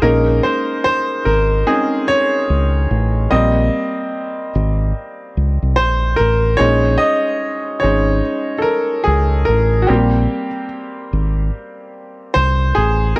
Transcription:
0.02 0.39 A#1 loud
0.02 1.65 G#3 medium
0.02 3.27 A#3 soft
0.02 1.66 C#4 soft
0.02 1.66 D#4 medium
0.02 0.40 A#4 medium
0.43 0.81 C5 medium
0.84 1.27 C5 loud
1.25 1.63 G#1 medium
1.25 1.68 A#4 medium
1.67 2.04 G#3 soft
1.67 2.04 C4 soft
1.67 2.04 C#4 soft
1.67 2.04 D#4 medium
1.67 2.09 G#4 medium
2.08 3.35 C#5 loud
2.50 2.86 C#2 medium
2.91 3.27 A1 medium
3.30 3.68 A#1 loud
3.30 4.50 G3 medium
3.30 4.50 A#3 soft
3.30 4.50 C4 medium
3.30 4.50 D#5 medium
4.55 4.92 G#1 loud
5.37 5.59 C#2 medium
5.62 5.78 C2 medium
5.76 6.15 A#1 medium
5.76 6.15 C5 loud
6.16 6.56 A1 medium
6.16 6.60 A#4 medium
6.57 6.97 A#1 loud
6.57 7.78 G#3 medium
6.57 7.79 C#4 soft
6.57 7.79 D#4 medium
6.57 7.79 C5 soft
6.57 7.01 C#5 loud
6.98 7.77 D#5 medium
7.80 8.20 G#3 soft
7.80 8.20 C#4 soft
7.80 8.20 D#4 soft
7.80 8.20 C5 soft
7.80 8.54 C#5 medium
7.84 8.20 G#1 medium
8.58 8.64 A4 medium
8.58 9.06 A#4 medium
9.04 9.44 C#2 medium
9.04 9.47 G#4 medium
9.45 9.85 A1 medium
9.45 9.83 A#4 medium
9.82 9.88 F#4 medium
9.87 10.26 A#1 loud
9.87 10.46 G3 medium
9.87 10.47 A#3 soft
9.87 10.47 C4 medium
9.87 10.66 G4 medium
11.13 11.49 G#1 medium
12.34 12.72 C2 medium
12.34 12.73 C5 loud
12.75 13.13 A1 loud
12.75 13.14 G#4 medium
13.16 13.20 G#3 medium
13.16 13.20 A#4 medium

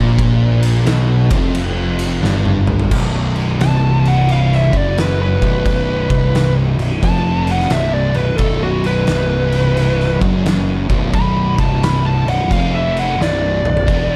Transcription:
0.00 0.83 A#1 loud
0.00 0.85 A#2 loud
0.19 kick loud
0.19 ride loud
0.63 ride medium
0.86 1.28 B1 medium
0.86 1.30 B2 loud
0.86 snare loud
0.86 ride loud
1.30 2.19 F1 loud
1.30 2.21 F2 loud
1.30 kick loud
1.30 ride medium
1.55 ride loud
1.99 ride medium
2.22 2.88 G1 medium
2.22 2.90 G2 loud
2.22 snare medium
2.45 high tom medium
2.67 mid tom medium
2.79 floor tom medium
2.91 3.56 B0 medium
2.91 3.59 B1 loud
2.91 kick loud
2.91 crash loud
2.91 crash medium
3.36 crash medium
3.59 4.69 C1 medium
3.59 4.71 C2 loud
3.59 4.05 A5 loud
3.59 snare loud
3.59 crash medium
4.05 4.29 F#5 medium
4.05 crash medium
4.29 4.52 F5 loud
4.29 crash medium
4.52 4.76 E5 medium
4.52 snare soft
4.72 5.38 F#1 loud
4.72 5.40 F#2 loud
4.72 kick loud
4.72 crash medium
4.77 4.98 D5 medium
4.98 5.21 B4 medium
4.98 snare loud
4.98 crash medium
5.22 6.54 B4 medium
5.41 6.06 B0 medium
5.41 6.09 B1 loud
5.41 kick loud
5.41 crash medium
5.66 kick loud
5.66 crash medium
6.10 6.75 C1 loud
6.10 6.77 C2 medium
6.10 kick loud
6.10 crash medium
6.35 snare loud
6.35 crash medium
6.77 7.00 B0 medium
6.77 6.97 B1 medium
6.77 crash medium
7.02 7.67 F1 loud
7.02 7.69 F2 loud
7.02 7.48 A5 loud
7.02 kick loud
7.02 crash medium
7.47 crash medium
7.51 7.72 F#5 medium
7.60 snare soft
7.69 8.12 C1 loud
7.69 8.14 C2 loud
7.69 7.94 E5 medium
7.69 snare loud
7.69 crash medium
7.94 8.16 D5 medium
8.14 8.37 B0 medium
8.14 8.35 B1 medium
8.14 8.37 B4 medium
8.14 crash medium
8.37 9.04 B0 loud
8.37 9.06 B1 loud
8.37 8.61 A4 medium
8.37 kick loud
8.37 crash medium
8.63 8.85 F#4 medium
8.84 10.19 B4 loud
8.84 crash medium
9.07 10.17 C1 loud
9.07 10.19 C2 loud
9.07 snare loud
9.07 crash medium
9.52 crash medium
9.77 crash medium
10.00 snare soft
10.20 10.86 F#1 loud
10.20 10.88 F#2 loud
10.20 kick loud
10.20 crash medium
10.46 snare loud
10.46 crash medium
10.89 11.54 B0 medium
10.89 11.57 B1 loud
10.89 kick loud
10.89 crash medium
11.13 11.58 B5 loud
11.13 kick loud
11.13 crash medium
11.57 12.23 C1 loud
11.57 12.25 C2 medium
11.57 11.82 A5 medium
11.57 kick loud
11.57 crash medium
11.83 12.05 B5 medium
11.83 snare loud
11.83 crash medium
12.05 12.27 A5 medium
12.26 12.48 B0 medium
12.26 12.46 B1 medium
12.26 12.51 F#5 medium
12.26 crash medium
12.49 13.15 F1 loud
12.49 13.17 F2 loud
12.49 12.73 F5 loud
12.49 kick loud
12.49 crash medium
12.75 12.96 E5 medium
12.97 13.20 F#5 medium
12.97 crash medium
13.17 13.60 C1 medium
13.17 13.61 C2 loud
13.17 snare medium
13.22 14.15 D5 loud
13.62 13.86 B0 medium
13.62 13.82 B1 medium
13.62 mid tom medium
13.77 floor tom medium
13.87 14.15 E1 medium
13.87 14.15 E2 loud
13.87 kick loud
13.87 crash medium

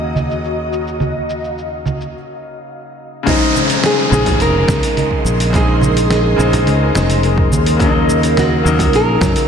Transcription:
0.00 2.14 D#2 medium
0.00 2.12 C#3 medium
0.00 2.13 F#3 medium
0.00 2.15 A#3 medium
0.00 2.16 D#4 medium
0.00 2.11 F#4 medium
0.00 0.98 D#5 medium
0.15 low conga medium
0.15 cabasa medium
0.31 cabasa soft
0.44 cabasa soft
0.73 cabasa medium
0.87 cabasa soft
1.00 low conga medium
1.00 cabasa soft
1.29 cabasa medium
1.44 cabasa soft
1.58 cabasa soft
1.86 low conga medium
1.86 cabasa medium
2.01 cabasa soft
3.23 4.07 C#3 medium
3.23 4.08 G#3 medium
3.23 7.76 G#4 medium
3.23 9.48 A#4 medium
3.23 7.76 D#5 medium
3.23 7.76 C6 medium
3.23 kick loud
3.23 open hi-hat soft
3.23 downlifter medium
3.23 low conga medium
3.28 4.09 C4 medium
3.28 3.86 D#4 medium
3.28 4.10 D#4 medium
3.28 cabasa soft
3.56 high conga medium
3.56 cabasa medium
3.70 open hi-hat medium
3.70 cabasa soft
3.84 4.12 G#4 loud
3.84 snare medium
3.84 open hi-hat soft
3.84 cabasa soft
4.10 4.40 A#1 loud
4.10 4.28 C#3 medium
4.10 4.29 G#3 medium
4.10 4.30 C4 medium
4.10 4.30 D#4 loud
4.10 4.41 G#4 loud
4.10 low conga medium
4.10 cabasa medium
4.26 kick loud
4.26 open hi-hat medium
4.26 low conga loud
4.26 cabasa soft
4.40 4.63 F1 medium
4.40 5.55 A#4 loud
4.40 open hi-hat soft
4.40 cabasa soft
4.68 4.80 C#2 medium
4.68 kick loud
4.68 snare medium
4.68 low conga medium
4.68 cabasa medium
4.83 open hi-hat medium
4.83 cabasa soft
4.97 open hi-hat soft
4.97 low conga medium
4.97 cabasa soft
5.11 kick medium
5.25 6.34 A#1 medium
5.25 high conga medium
5.25 cabasa medium
5.40 open hi-hat medium
5.40 cabasa soft
5.50 6.33 C#3 medium
5.50 6.34 G#3 medium
5.50 kick loud
5.50 open hi-hat soft
5.50 low conga medium
5.55 6.36 C4 medium
5.55 6.37 D#4 medium
5.55 6.64 G#4 medium
5.55 cabasa soft
5.81 high conga medium
5.81 low conga medium
5.81 cabasa medium
5.97 open hi-hat medium
5.97 cabasa soft
6.10 snare medium
6.10 open hi-hat soft
6.10 cabasa soft
6.36 6.66 A#1 loud
6.36 6.55 C#3 medium
6.36 6.56 G#3 medium
6.36 6.56 C4 medium
6.36 6.57 D#4 loud
6.36 cabasa medium
6.53 open hi-hat medium
6.53 low conga loud
6.53 cabasa soft
6.66 6.89 C#2 medium
6.66 open hi-hat medium
6.66 low conga medium
6.66 cabasa soft
6.95 7.47 F1 medium
6.95 snare medium
6.95 low conga medium
6.95 cabasa medium
7.10 open hi-hat medium
7.10 cabasa soft
7.23 open hi-hat soft
7.23 cabasa soft
7.38 kick loud
7.52 8.61 D#2 medium
7.52 low conga medium
7.52 cabasa medium
7.66 open hi-hat medium
7.66 cabasa soft
7.77 8.60 C#3 medium
7.77 8.61 F#3 medium
7.77 kick loud
7.77 open hi-hat soft
7.77 low conga medium
7.81 8.62 A#3 medium
7.81 8.39 D#4 medium
7.81 8.64 D#4 medium
7.81 9.48 F#4 medium
7.81 9.48 D#6 medium
7.81 cabasa soft
8.08 high conga medium
8.08 cabasa medium
8.23 open hi-hat medium
8.23 cabasa soft
8.37 8.96 F#4 medium
8.37 snare medium
8.37 open hi-hat soft
8.37 low conga medium
8.37 cabasa soft
8.63 8.93 D#2 medium
8.63 8.81 C#3 medium
8.63 8.82 F#3 medium
8.63 8.83 A#3 medium
8.63 8.83 D#4 loud
8.63 cabasa medium
8.79 kick loud
8.79 open hi-hat medium
8.79 low conga loud
8.79 cabasa soft
8.93 9.16 A#1 medium
8.93 9.48 A#4 medium
8.93 open hi-hat soft
8.93 cabasa soft
9.21 9.33 F#2 medium
9.21 kick loud
9.21 snare medium
9.21 low conga medium
9.21 cabasa medium
9.36 open hi-hat medium
9.36 cabasa soft

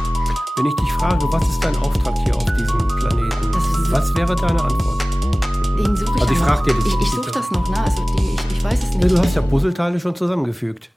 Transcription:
0.00 0.33 E1 loud
0.00 0.12 C#6 medium
0.05 closed hi-hat medium
0.15 0.33 B5 medium
0.15 closed hi-hat medium
0.26 closed hi-hat medium
0.36 0.54 D#6 medium
0.36 closed hi-hat medium
0.47 closed hi-hat medium
0.57 0.76 C#6 medium
0.57 closed hi-hat medium
0.78 1.09 E1 loud
0.78 0.97 B5 loud
0.78 kick loud
0.78 closed hi-hat medium
0.89 closed hi-hat medium
0.99 1.18 A5 medium
0.99 closed hi-hat medium
1.11 1.40 E1 loud
1.11 kick medium
1.11 closed hi-hat soft
1.20 2.01 B5 medium
1.20 closed hi-hat medium
1.32 closed hi-hat medium
1.42 1.93 E1 loud
1.42 kick loud
1.42 open hi-hat medium
1.63 clap loud
1.63 closed hi-hat medium
1.74 closed hi-hat medium
1.84 closed hi-hat medium
1.95 2.25 E1 loud
1.95 kick loud
1.95 closed hi-hat medium
2.05 2.45 G#5 medium
2.05 closed hi-hat medium
2.16 closed hi-hat medium
2.26 2.46 E1 loud
2.26 kick medium
2.26 closed hi-hat soft
2.33 closed hi-hat medium
2.40 closed hi-hat medium
2.47 2.78 F#1 loud
2.47 2.66 F#6 loud
2.47 kick loud
2.47 closed hi-hat medium
2.58 closed hi-hat medium
2.68 2.87 C#6 medium
2.68 closed hi-hat medium
2.80 3.09 F#1 loud
2.80 kick medium
2.80 closed hi-hat medium
2.89 3.20 D#6 medium
2.89 closed hi-hat medium
3.01 closed hi-hat medium
3.11 4.12 F#1 loud
3.11 kick loud
3.11 closed hi-hat medium
3.22 3.30 E6 medium
3.32 clap loud
3.32 closed hi-hat medium
3.43 closed hi-hat medium
3.53 3.72 C#6 medium
3.53 closed hi-hat medium
3.64 closed hi-hat medium
3.74 3.93 E6 medium
3.74 closed hi-hat medium
3.85 closed hi-hat medium
3.95 4.14 D#6 medium
3.95 closed hi-hat medium
4.16 4.39 F#1 loud
4.16 4.35 C#6 loud
4.16 kick loud
4.16 closed hi-hat medium
4.27 closed hi-hat medium
4.37 4.48 E1 loud
4.37 4.56 B5 medium
4.37 closed hi-hat medium
4.49 4.71 F#1 loud
4.49 kick medium
4.49 closed hi-hat medium
4.58 5.39 C#6 medium
4.58 closed hi-hat medium
4.70 4.79 A1 loud
4.70 closed hi-hat medium
4.80 5.23 F#1 loud
4.80 kick loud
4.80 open hi-hat medium
5.01 clap loud
5.01 closed hi-hat medium
5.12 closed hi-hat medium
5.22 5.33 C#2 loud
5.22 closed hi-hat medium
5.33 5.83 F#1 loud
5.33 kick medium
5.33 closed hi-hat medium
5.43 5.83 D#6 medium
5.43 clap loud
5.43 closed hi-hat medium
5.54 closed hi-hat medium
5.64 closed hi-hat medium
5.85 6.16 E1 loud
5.85 6.04 E6 loud
5.85 kick loud
5.85 closed hi-hat medium
5.96 closed hi-hat medium
6.06 6.25 B5 medium
6.06 closed hi-hat medium
6.18 6.40 E1 loud
6.18 kick medium
6.18 closed hi-hat medium
6.27 6.58 C#6 medium
6.27 closed hi-hat medium
6.39 6.48 B1 loud
6.39 closed hi-hat medium
6.49 7.10 E1 loud
6.49 kick loud
6.49 closed hi-hat medium
6.60 6.69 D#6 medium
6.70 6.88 C#6 loud
6.70 clap loud
6.70 closed hi-hat medium
6.81 closed hi-hat medium
6.91 7.10 B5 medium
6.91 closed hi-hat medium
7.02 closed hi-hat medium
7.12 7.30 D#6 medium
7.12 closed hi-hat medium
7.23 closed hi-hat medium
7.33 7.52 C#6 medium
7.33 closed hi-hat medium
7.54 7.85 E1 loud
7.54 7.73 B5 loud
7.54 kick loud
7.54 closed hi-hat medium
7.66 closed hi-hat medium
7.75 7.94 A5 loud
7.75 closed hi-hat medium
7.87 8.16 E1 loud
7.87 kick medium
7.87 closed hi-hat medium
7.96 8.77 B5 medium
7.96 closed hi-hat medium
8.08 closed hi-hat medium
8.18 8.69 E1 loud
8.18 kick loud
8.18 open hi-hat medium
8.39 clap loud
8.39 closed hi-hat medium
8.50 closed hi-hat medium
8.60 closed hi-hat medium
8.71 9.01 E1 loud
8.71 kick medium
8.71 closed hi-hat medium
8.81 9.21 G#5 medium
8.81 closed hi-hat medium
8.92 closed hi-hat medium
9.02 9.22 E1 loud
9.02 kick medium
9.02 closed hi-hat medium
9.09 closed hi-hat medium
9.16 closed hi-hat medium
9.23 9.63 F#1 loud
9.23 9.43 A5 medium
9.23 snare loud
9.23 floor tom loud

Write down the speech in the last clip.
Wenn ich dich frage, was ist dein Auftrag hier auf diesem Planeten? was wäre deine Antwort? Den suche ich also ich ja noch. Dir das, ich, ich suche das noch, ne? Also die, ich, ich weiß es nicht. Ja, du hast ja Puzzleteile schon zusammengefügt.